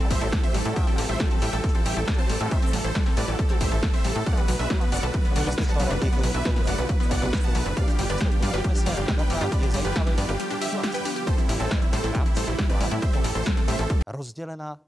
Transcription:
Already playing: E3 G3 A3 C4 G4
0.10 A1 G3 C5 E5, kick, open hi-hat
0.21 A1 E4 A4, closed hi-hat
0.32 G3 A4, kick, snare, closed hi-hat
0.43 C4 C5 E5, closed hi-hat
0.54 A1 G3 A4, open hi-hat
0.65 A2 E4 A4, closed hi-hat
0.76 G3 E5 G5, kick, closed hi-hat
0.87 C4 A4, closed hi-hat
0.98 A1 G3 A4, open hi-hat
1.09 A1 E4 C5 E5, closed hi-hat
1.20 G3 A4, kick, snare, closed hi-hat
1.31 C4 A4, closed hi-hat
1.42 A2 G3 E5 G5, open hi-hat
1.53 A1 A4, closed hi-hat
1.64 G3 A4, kick, closed hi-hat
1.75 C4 A4, closed hi-hat
1.86 A1 G3 E5 G5, open hi-hat
1.97 A1 E4 A4, closed hi-hat
2.08 G3 A4, kick, snare, closed hi-hat
2.19 C4 C5 A5, closed hi-hat
2.29 A1 G3 A4, open hi-hat
2.40 A2 E4 A4, closed hi-hat
2.51 G3 C5 E5, kick, closed hi-hat
2.62 C4 A4, closed hi-hat
2.73 A1 G3 A4, open hi-hat
2.84 A1 E4 A4 C5, closed hi-hat
2.95 G3 A4, kick, snare, closed hi-hat
3.06 C4 A4, snare, closed hi-hat
3.17 A2 G3 B4 D5, open hi-hat
3.28 A1 E4 A4, closed hi-hat
3.39 G3 A4, kick, closed hi-hat
3.50 C4 A4, closed hi-hat
3.61 A1 G3 C5 E5, kick, open hi-hat
3.72 A1 E4 A4
3.83 G3 A4, kick, snare, closed hi-hat
3.94 C4 C5 E5, closed hi-hat
4.04 A1 G3 A4, open hi-hat
4.15 A2 E4 A4, closed hi-hat
4.26 D3 F#3 B3 F#4 D5 F#5, kick, closed hi-hat
4.37 B3 B4, closed hi-hat
4.48 B1 F#3 B4, open hi-hat
4.59 B1 D4 B4 E5, closed hi-hat
4.70 F#3 B4, kick, snare, closed hi-hat
4.81 B3 B4, closed hi-hat
4.92 F#1 F#3 D5 F#5, open hi-hat
5.03 B1 A4 B4, closed hi-hat
5.14 F#3 B4, kick, closed hi-hat
5.25 B3 B4, closed hi-hat
5.36 B1 F#3 D5 F#5, open hi-hat
5.47 B1 D4 B4, closed hi-hat
5.58 F#3 B4, kick, snare, closed hi-hat
5.69 B3 F#5 A5, closed hi-hat
5.80 B1 F#3 B4, open hi-hat
5.91 F#1 D4 B4, closed hi-hat
6.01 F#3 E4 D5 F#5, kick, closed hi-hat
6.12 B3 B4, closed hi-hat
6.23 B1 F#3 B4, open hi-hat
6.34 B1 D4 B4 E5, closed hi-hat
6.45 F#3 B4, kick, snare, closed hi-hat
6.56 B3 B4, snare, closed hi-hat
6.67 F#1 F#3 D5 F#5, open hi-hat
6.78 B1 D4 B4, closed hi-hat
6.89 F#3 B4, kick, closed hi-hat
7.00 B3 B4, closed hi-hat
7.11 B1 F#3 D5 F#5, kick, open hi-hat
7.22 B1 D4 B4, closed hi-hat
7.33 F#3 B4, kick, snare, closed hi-hat
7.44 B3 F#5 A5, closed hi-hat
7.55 B1 F#3 B4, open hi-hat
7.66 F#1 D4 B4, closed hi-hat
7.77 D3 F3 G3 F4 D5 F5, kick, closed hi-hat
7.88 D4 G4, closed hi-hat
7.99 G1 G3 G4, open hi-hat
8.10 G1 F4 B4 D5, closed hi-hat
8.21 G3 G4, kick, snare, closed hi-hat
8.32 D4 G4, closed hi-hat
8.42 G2 G3 D5 F5, open hi-hat
8.54 G1 G4 B4, closed hi-hat
8.64 G3 G4, kick, closed hi-hat
8.75 D4 G4, closed hi-hat
8.86 G1 G3 D5 F5, open hi-hat
8.97 G1 F4 G4, closed hi-hat
9.08 G3 G4, kick, snare, closed hi-hat
9.19 D4 B4 G5, closed hi-hat
9.30 G1 G3 G4, open hi-hat
9.41 G2 F4 G4, closed hi-hat
9.52 G3 B4 D5, kick, closed hi-hat
9.63 D4 G4, closed hi-hat
9.74 G1 G3 G4, open hi-hat
9.85 G1 F4 G4 B4, closed hi-hat
9.96 G3 G4, kick, snare, closed hi-hat
10.07 D4 G4, snare, closed hi-hat
10.18 G2 G3 B4 D5, open hi-hat
10.29 G1 F4 G4, closed hi-hat
10.40 G3 G4, closed hi-hat
10.50 D4 G4, closed hi-hat
10.61 D4 G4 E5, open hi-hat
10.72 G3 G4, closed hi-hat
10.83 F4 G4, snare, closed hi-hat
10.94 B3 B4 G5, closed hi-hat
11.05 D4 G4, open hi-hat
11.16 G4, closed hi-hat
11.27 E3 G3 A3 C4 G4 A4 C5, kick, closed hi-hat
11.38 C4 E4, closed hi-hat
11.49 A1 G3 E4, open hi-hat
11.60 A1 C4 E4 A4, closed hi-hat
11.71 G3 E4, kick, snare, closed hi-hat
11.82 C4 E4, closed hi-hat
11.93 A2 G3 A4 C5, open hi-hat
12.04 A1 E4 A4, closed hi-hat
12.14 G3 E4, kick, closed hi-hat
12.25 C4 E4, closed hi-hat
12.36 A1 G3 A4 C5, open hi-hat
12.47 A1 E4, closed hi-hat
12.58 G3 E4, kick, snare, closed hi-hat
12.69 C4 B4 D5, closed hi-hat
12.80 A1 G3 E4, open hi-hat
12.91 A2 E4, closed hi-hat
13.02 G3 C5 E5, kick, closed hi-hat
13.13 C4 A4, closed hi-hat
13.24 A1 G3 A4, open hi-hat
13.35 A1 E4 A4 C5, closed hi-hat
13.46 G3 A4, kick, snare, closed hi-hat
13.57 C4 A4, snare, closed hi-hat
13.68 A2 G3 C5 E5, open hi-hat
13.79 A1 E4 A4, closed hi-hat
13.90 G3 A4, kick, closed hi-hat

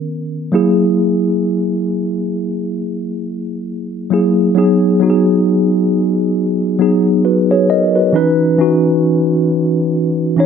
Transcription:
0.52 F#3 A#3 E4 G#4
4.10 F#3 A#3 E4 G#4
4.55 F#3 B3 D#4 G#4
5.00 F#3 B3 D#4 F#4
5.10 G#4
6.79 F#3 B3 D#4 G#4
7.25 F#4 B4
7.51 G#4 C#5
7.70 A#4 D#5
7.96 F#4 B4
8.13 E3 C#4 D#4 B4
8.58 E3 C#4 D#4 F#4
10.37 E3 C#4 D#4 C#5

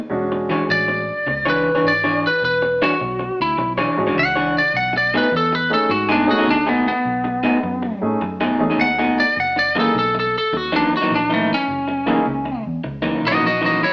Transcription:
0.10 E1 G#3 C#4 D4 F#4
0.32 muted clean electric guitar stroke
0.50 E3 D4 G#4 C#5
0.69 A1 D5, muted clean electric guitar stroke
0.88 muted clean electric guitar stroke
1.27 C#2, muted clean electric guitar stroke
1.45 E3 D4 G#4 C#5
1.50 B4
1.75 E3 D4 G#4 C#5
1.84 G#1
1.88 D5
2.04 E3 D4 G#4 C#5
2.27 B4
2.42 E1 B4
2.62 muted clean electric guitar stroke
2.82 E3 D4 F#4 G#4 C#5
3.00 B1, muted clean electric guitar stroke
3.19 muted clean electric guitar stroke
3.40 D2 E4
3.58 B1, muted clean electric guitar stroke
3.78 E3 D4 G#4 C#5
3.97 A1 G#3 C#4 D4 F#4
4.07 E3 D4 G#4 C#5
4.16 C#2 F#5
4.35 E3 D4 G#4 C#5
4.58 D5
4.74 B1 F#5
4.93 muted clean electric guitar stroke
4.97 D5
5.14 B2 A3 D#4 G#4 B4
5.32 E2, muted clean electric guitar stroke
5.37 A4
5.53 B4, muted clean electric guitar stroke
5.70 A3 C#4 D#4 G#4 A4
5.89 G#2 F#4, muted clean electric guitar stroke
6.09 B2 A3 D4 D#4 G#4
6.27 A3 C#4 D#4 F#4 G#4
6.38 B2 A3 D#4 G#4
6.48 D#2 D4
6.66 B2 A3 B3 D#4 G#4
6.88 B3
7.05 B1
7.24 muted clean electric guitar stroke
7.43 B2 A3 D#4 G#4
7.63 F#2, muted clean electric guitar stroke
7.83 muted clean electric guitar stroke
8.01 A2 A3 C#4 D#4 G#4
8.21 F#2, muted clean electric guitar stroke
8.41 B2 A3 D#4 G#4
8.59 E2 A3 C#4 D#4 G#4
8.70 B2 A3 D#4 G#4
8.78 D#2 F#5
8.98 B2 A3 D#4 G#4
9.20 D5
9.37 F#1 F#5
9.56 D5, muted clean electric guitar stroke
9.75 F#2 E3 A#3 D#4 E4 G#4
9.80 A4
9.95 B1, muted clean electric guitar stroke
9.99 A4
10.15 muted clean electric guitar stroke
10.20 A4
10.38 A4
10.53 D#2, muted clean electric guitar stroke
10.57 F#4
10.72 F#2 E3 A#3 D4 D#4
10.97 F#4
11.01 F#2 E3 A#3 D#4
11.11 A#1
11.15 D4
11.29 F#2 E3 A#3 D#4
11.34 A3
11.54 C#4
11.68 F#1
11.88 muted clean electric guitar stroke
12.06 F#2 E3 A#3 D#4 E4 G#4
12.25 C#2, muted clean electric guitar stroke
12.45 muted clean electric guitar stroke
12.66 E2
12.84 C#2, muted clean electric guitar stroke
13.02 F#2 E3 A#3 D#4
13.24 B1 F#4 D#5
13.31 F#2 E3 A#3 D#4
13.41 A#1
13.46 F#4 D#5
13.61 F#2 E3 A#3 D#4
13.65 F#4 D#5
13.83 E4 C#5

